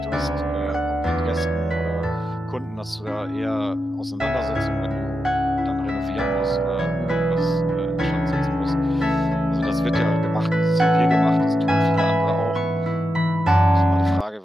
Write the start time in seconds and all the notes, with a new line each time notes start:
Already playing: C#2 A3 A4 E5 F#5
0.12 D2 B3 F#4 D5
0.74 F#5
1.04 E2 B3 F4 D5
1.37 C#5
1.70 B4
2.03 A2 A4
3.06 C#4 E4
4.20 C#2 G#4 C#5 E5
4.55 G#2 E4 G#4 C#5
4.91 G#3
5.25 C#4 C#5 F#5
5.57 E4
5.88 G#3 E5
6.18 B1 G#4 B4 D5
6.50 B2
6.78 E3 C#5
7.08 G#3 E4 G#4 B4
7.37 D4
7.69 E3
7.98 C#2 E4 A4 C#5
8.32 C#3 C#4 E4 A4
8.67 E3
9.01 A3 A4 C#5 E5
9.31 C#4
9.62 E3 D5
9.93 A2 E4 A4 C#5
10.23 E3
10.51 A3 B4
10.80 C#4 A4 C#5 F#5
11.10 A3 A4 C#5 E5
11.39 E3
11.68 G#2 B4 E5 G#5
11.97 G#3 E5 G#5 B5
12.28 E3
12.55 B3 C#6
12.86 E4
13.15 E3 B5
13.46 F#2 D5 F#5 A5
13.76 F#3
14.06 A3